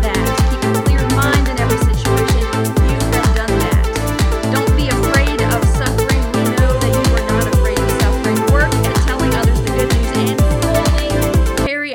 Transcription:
0.03 A4, closed hi-hat, shaker
0.15 A1 C4 G4 C5, finger snap, open hi-hat, high conga
0.26 A4, closed hi-hat, shaker
0.38 A4, kick, clap, closed hi-hat, shaker
0.51 C4 G4 C5, closed hi-hat, shaker
0.62 A2 G4, open hi-hat, high conga
0.74 A4, closed hi-hat, shaker
0.86 C4 G4 B4, kick, closed hi-hat, shaker
0.98 A4, closed hi-hat, mid tom, shaker
1.10 A1 A4, open hi-hat, high conga
1.22 C4 G4 D5, closed hi-hat, shaker
1.34 G4, kick, clap, closed hi-hat, shaker
1.46 A4, finger snap, closed hi-hat, shaker
1.58 A1 C4 G4 B4, open hi-hat
1.70 A4, closed hi-hat, shaker
1.81 A4, kick, closed hi-hat, shaker
1.94 closed hi-hat, mid tom, shaker
2.05 A1 C4 G4 C5, finger snap, open hi-hat, high conga
2.17 A4, closed hi-hat, shaker
2.29 kick, clap, closed hi-hat, shaker
2.41 C4 G4 A4 C5, closed hi-hat, shaker
2.53 A2 A4, open hi-hat, high conga
2.65 closed hi-hat, shaker
2.77 D4 E4 G4 C5, kick, closed hi-hat, shaker
2.89 A4, closed hi-hat, mid tom, shaker
3.00 A1, open hi-hat, high conga
3.12 D4 E4 A4 E5, closed hi-hat, shaker
3.24 A4, kick, clap, closed hi-hat, shaker
3.36 finger snap, closed hi-hat, shaker
3.48 A1 D4 E4 G4 C5, open hi-hat
3.60 A4, closed hi-hat, shaker
3.72 kick, closed hi-hat, shaker
3.84 A4, closed hi-hat, shaker
3.96 A1 D4 E4 A4 D5, finger snap, open hi-hat, high conga
4.07 closed hi-hat, shaker
4.19 G4, kick, clap, closed hi-hat, shaker
4.32 D4 E4 A4 D5, closed hi-hat, shaker
4.43 A2, open hi-hat, high conga
4.55 A4, closed hi-hat, shaker
4.67 D4 E4 A4 C5, kick, closed hi-hat, shaker
4.79 closed hi-hat, mid tom, shaker
4.91 A1 G4, open hi-hat, high conga
5.03 D4 E4 A4 E5, closed hi-hat, shaker
5.15 kick, clap, closed hi-hat, shaker
5.27 A4, finger snap, closed hi-hat, shaker
5.38 A1 D4 E4 A4 C5, open hi-hat
5.51 closed hi-hat, shaker
5.62 G4, kick, closed hi-hat, shaker
5.74 A4, closed hi-hat, mid tom, shaker
5.86 A1, finger snap, open hi-hat, high conga
5.98 A4, closed hi-hat, shaker
6.10 D4 E4 A4 C5, kick, clap, closed hi-hat, shaker
6.22 closed hi-hat, shaker
6.34 A2 D4 E4 G4 D5, open hi-hat, high conga
6.45 A4, closed hi-hat, shaker
6.57 C3 A3 C4 E4 G4 A4 B4 C5, kick, closed hi-hat, ride, shaker
6.70 closed hi-hat, mid tom, shaker
6.81 A1 G4, open hi-hat, high conga
6.93 C4 G4 A4 D5, closed hi-hat, shaker
7.05 E4, kick, clap, closed hi-hat, ride, shaker
7.17 A4, finger snap, closed hi-hat, shaker
7.29 A1 C4 G4 A4 B4, open hi-hat
7.41 closed hi-hat, shaker
7.53 G4 B4, kick, closed hi-hat, ride, shaker
7.65 A4, closed hi-hat, shaker
7.77 A1 C4 E4 G4 B4, finger snap, open hi-hat, high conga
7.89 A4, closed hi-hat, shaker
8.00 A4, kick, clap, closed hi-hat, ride, shaker
8.13 C4 G4 C5, closed hi-hat, shaker
8.24 A2 G4 A4, open hi-hat, high conga
8.36 A4, closed hi-hat, shaker
8.47 C4 D4 E4 G4 B4, kick, closed hi-hat, ride, shaker
8.60 A4, closed hi-hat, mid tom, shaker
8.72 A1 A4, open hi-hat, high conga
8.83 C4 G4 D5, closed hi-hat, shaker
8.95 G4, kick, clap, closed hi-hat, ride, shaker
9.08 A4, finger snap, closed hi-hat, shaker
9.19 A1 C4 E4 G4 B4, open hi-hat
9.32 A4, closed hi-hat, shaker
9.43 A4, kick, closed hi-hat, ride, shaker
9.55 closed hi-hat, mid tom, shaker
9.67 A1 C4 G4 C5, finger snap, open hi-hat, high conga
9.79 A4, closed hi-hat, shaker
9.91 E4, kick, clap, closed hi-hat, ride, shaker
10.03 C4 G4 A4 C5, closed hi-hat, shaker
10.15 A2 A4, open hi-hat, high conga
10.27 closed hi-hat, shaker
10.38 D3 G3 C4 D4 E4 G4 C5 D5, kick, closed hi-hat, ride, shaker
10.51 A4, closed hi-hat, mid tom, shaker
10.62 A1 E4, open hi-hat, high conga
10.74 D4 E4 A4 E5, closed hi-hat, shaker
10.86 A4, kick, clap, closed hi-hat, ride, shaker
10.98 finger snap, closed hi-hat, shaker
11.10 A1 D4 E4 G4 C5, open hi-hat
11.22 A4, closed hi-hat, shaker
11.34 E4 C5, kick, closed hi-hat, ride, shaker
11.46 A4, closed hi-hat, shaker
11.57 A1 D4 E4 A4 D5, finger snap, open hi-hat, high conga

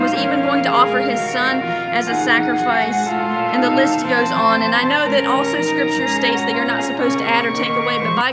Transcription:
Already playing: F#2 D#4 C5 F5
0.14 F2 C#4 A#4
0.64 D#2 G#4
0.89 C#2
1.13 D#2 F#4
1.62 F2 F4
1.87 F#2
2.10 D#2 D#4 G#4 F#5
2.36 F2
2.59 F#2 F#4
2.84 G#2
3.08 A2 F4 A4 F5
3.33 A#2
3.57 C3 D#4
3.82 D#2
4.06 F2 C4 C5 A5
4.31 F#2
4.56 F2
4.81 D#2
5.05 C#2 C#4 A#4 A#5
5.30 D#2
5.54 F2 D#4
5.80 F#2
6.03 G#2 C#4 G#4
6.29 F#4
6.53 A#2 F4
6.78 G#4
7.02 C#3 C#4 A#4 C#6
7.27 C4
7.52 D#3 A#3
8.01 F3 G#3 C5

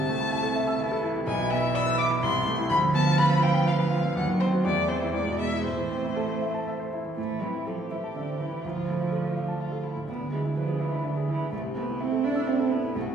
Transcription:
Already playing: C2 C3 A5
0.09 A3
0.20 E4
0.32 E5
0.43 A4
0.56 E5
0.67 E6
0.80 E3 E5
0.92 A4
1.03 E4
1.15 C3
1.27 B1 E3 G#5
1.39 B2
1.51 B3 E5
1.62 E4
1.74 D5 E6
1.86 B4
1.98 E5 D6
2.11 D6
2.22 C2 C6
2.35 C3
2.47 A3
2.58 E4
2.69 D2 F3 B5
2.82 D3
2.94 B3 A5
3.07 F4
3.18 B4 B5
3.31 F4
3.43 F5 G5
3.54 B5
3.66 F5
3.79 B4
3.90 F4
4.03 D3
4.15 D#2 F#3 F#5
4.28 D#3
4.40 C4 C5
4.53 F#4
4.65 E2 A3 D5
4.77 E3
4.88 C4 C5
5.02 E4
5.14 E2 G#3 D5
5.27 B2
5.39 B3 E5
5.52 E4
5.64 A2 A3 C5
5.77 E3
5.91 C4
6.04 E4
6.16 A4
6.29 C5
6.42 E5
6.54 A5
6.68 E5
6.80 C5
6.93 E4
7.06 E3
7.17 A2 A3 E4
7.30 E3
7.42 E3 C4
7.54 E4
7.66 F3 G4 A4
7.79 C5
7.91 E3 E5
8.04 A5
8.14 D3 E5
8.28 C5
8.39 E3 E4
8.53 E3
8.62 D2 F3 F4
8.76 A2
8.88 A3 E4
9.01 F4
9.12 D4 A4
9.24 F4
9.36 F5
9.48 A5
9.60 F4 F5
9.72 A4
9.83 E4 F4
9.96 A2
10.08 D2 B3 D4
10.20 D3
10.32 E3 G#3
10.44 E4
10.57 F3 B4
10.68 G#4
10.80 E3 E5
10.92 B5
11.04 D3 E5
11.17 G#4
11.29 E3 E4
11.41 D3
11.51 C2 A3 C4
11.64 C3
11.76 A3 B3
11.89 E4
11.99 C4 E4 E5
12.12 A4
12.24 D4 E5
12.36 E6
12.47 C4 E5
12.60 A4
12.71 B3 E4
12.84 C3
12.95 C2 A3 F#4
13.08 C3

